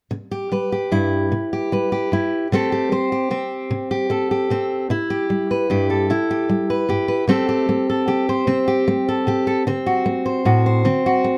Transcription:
steel-string acoustic guitar
0.11 C3
0.31 G4
0.52 G3 B4
0.72 G4
0.91 G2 E4
1.32 C3
1.53 G4
1.72 G3 B4
1.92 G4
2.12 G2 E4
2.52 C3 A3 C4 G4 A4
2.72 G4
2.92 A3 C5
3.12 G4
3.31 C3 C4
3.71 C3
3.91 G4
4.10 A3 A4
4.31 G4
4.50 C3 C4
4.90 C3 E4
5.10 G4
5.30 G3
5.51 B4
5.70 G2 G4
5.90 A4
6.10 C3 E4
6.31 G4
6.49 G3
6.70 B4
6.89 G2 G4
7.08 B4
7.28 C3 A3 C4 G4 A4
7.49 G4
7.69 A3
7.90 A4
8.07 C3 G4
8.29 C5
8.47 C3 C4
8.68 G4
8.88 A3
9.09 A4
9.27 C3 G4
9.47 A4
9.67 D3 C4
9.86 F#4
10.06 A3
10.26 C5
10.45 A2 F#4
10.66 C5
10.85 D3 C4
11.06 F#4
11.24 A3

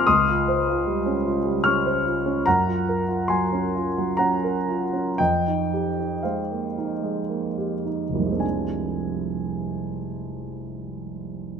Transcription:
grand piano
0.07 C#2 C6 D#6
0.29 F4
0.48 C5
0.69 F4
0.87 G3
1.06 C#4
1.26 F4
1.45 G3
1.64 C#4 C#6 F6
1.86 C5
2.06 F4
2.26 C#4
2.46 F#2 F#5 A#5
2.67 F4
2.89 A#4
3.08 F4
3.28 F#3 G#5 C6
3.53 C#4
3.75 F4
3.98 F#3
4.17 C#4 F#5 A#5
4.44 A#4
4.69 F4
4.94 C#4
5.18 F2 D#5 G5
5.48 D#4
5.73 G4
6.00 D#4
6.23 G#3 C5 F5
6.51 A#3
6.78 D#4
7.03 G#3
7.29 A#3
7.58 G4
7.85 D#4
8.10 F1
8.14 C2 A#3
8.20 F3
8.26 G#3
8.31 C4
8.36 D4 G#5

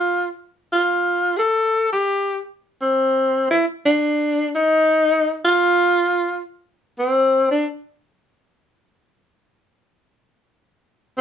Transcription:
tenor saxophone
Already playing: F4
0.72 F4
1.37 G#4 A4
1.93 G4
2.82 C4
3.51 E4
3.85 D4
4.55 D#4
5.45 F4
6.99 C4
7.51 D4
11.18 C4

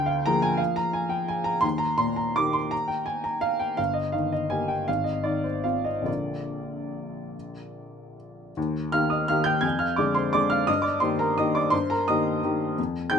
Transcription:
upright piano
Already playing: D2 D3 F5 G5
0.06 F5
0.26 F3 A#3 G#4 A#5
0.42 G#5
0.57 F5
0.76 A#5
0.93 G#5
1.09 G5
1.28 G#5
1.44 A#5
1.61 D#2 C6
1.78 A#5
1.98 A#2 C6
2.16 A#5
2.36 D#3 A#3 G4 D6
2.53 C6
2.71 A#5
2.88 G5
3.06 G#5
3.24 A#5
3.41 F5
3.59 G5
3.77 G1 F5
3.94 D#5
4.12 D#3 F5
4.32 D#5
4.50 A#3 G4 G#5
4.68 G5
4.88 G#1 F5
5.04 D#5
5.24 D#3 D5
5.44 C5
5.64 C4 F4 F5
5.84 D#5
6.02 A#1 D3 A#3 F4 D5
8.57 D#2
8.92 D#3 A#3 G4 F5 F6
9.10 D#5 D#6
9.28 D#3 A#3 G4 F5 F6
9.44 G5 G6
9.61 F2 G#5 G#6
9.79 F5 F6
9.96 D3 G#3 G#4 D5 D6
10.15 C5 C6
10.33 D3 G#3 G#4 D5 D6
10.50 F5 F6
10.67 G2 D#5 D#6
10.82 D5 D6
11.00 D#3 A#3 G4 C5 C6
11.19 A#4 A#5
11.38 D#3 A#3 G4 D#5 D#6
11.55 D5 D6
11.70 G2 C5 C6
11.90 A#4 A#5
12.08 D#3 A#3 G4 D#5 D#6
12.44 D#3 A#3 G4
12.78 F2
13.10 D#3 C4 G#4 G5 G6

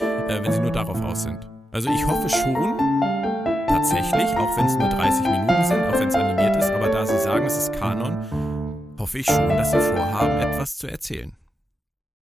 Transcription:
grand piano
0.00 A3 E4 D5
0.46 E3 C#5
0.94 A2
1.87 D3 A5
2.10 A3 G5
2.33 F4 F5
2.55 A3 A#5
2.79 C#3 A5
3.02 G3 F5
3.23 A3 G5
3.46 E4 E5
3.68 D3 A5
3.91 F3 G5
4.13 A3 F5
4.36 F4 A#5
4.58 C3 A5
4.80 G3 G5
5.03 C4 A5
5.25 E4 G5
5.49 F3 F5
5.71 A3 D5
5.93 C4 C5
6.14 A4 F5
6.38 G3 E5
6.62 G4 D5
6.84 A3 C#5
7.09 E4 G4 C#5
7.33 D3 D4 F4 D5
7.83 A2
8.32 D2
9.28 D2 D3 A4 D5 F5
9.50 E5
9.73 A3 D4 F4 A4 D5
9.96 G5
10.20 D2 D3 A4 D5 F5
10.42 D5

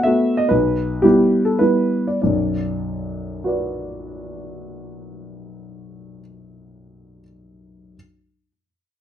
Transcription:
grand piano
0.03 A3 B3 F#4 E5
0.37 D#5
0.49 B1 B4
1.02 G3 B3 E4 G4
1.45 A4
1.59 G3 B3 E4 B4
2.07 D5
2.22 B1 F#2 D5
3.44 F#4 B4 D5

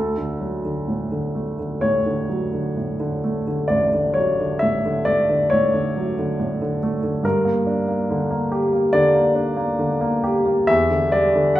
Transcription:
grand piano
Already playing: D2 A4
0.18 D3
0.40 F#3
0.65 D3
0.88 A2
1.12 D3
1.35 A3
1.59 D3
1.81 A2 C#5
2.06 D3
2.30 F#3
2.53 D3
2.77 A2
3.00 D3
3.24 A3
3.47 D3
3.68 A1 D5
3.93 D3
4.14 F#3 C#5
4.40 D3
4.59 A2 E5
4.85 D3
5.05 A3 D5
5.29 D3
5.50 A2 C#5
5.74 D3
5.97 F#3
6.19 D3
6.40 A2
6.62 D3
6.83 A3
7.03 D3
7.23 G2 A#4
7.45 A#3
7.67 D4
7.88 A#3
8.10 D3
8.31 A#3
8.52 G4
8.73 A#3
8.93 D3 D5
9.14 A#3
9.35 D4
9.57 A#3
9.79 D3
10.01 A#3
10.24 G4
10.46 A#3
10.67 E2 E5
10.91 D3
11.12 G3 D5
11.35 D3
11.56 F#5

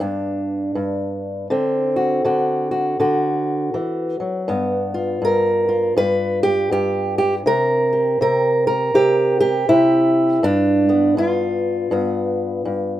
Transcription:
steel-string acoustic guitar
Already playing: B3 G4
0.00 G2 D4
0.75 G2
1.50 D3 C4
1.96 F#4
2.25 D3 F#4
2.71 F#4
3.00 D3 F#4
3.74 E3
4.20 F#3
4.48 G2 B3
4.94 F4
5.22 G2 A#4
5.69 F4
5.97 G2 B4
6.43 G4
6.71 G2 G4
7.18 G4
7.46 C3 A#4
7.93 G4
8.21 C3 A#4
8.67 A#4
8.94 C3 G4
9.40 G4
9.69 C3 E4
10.43 G2 D4
10.89 B3
11.17 G2 F4
11.91 G2 B3
12.65 G2

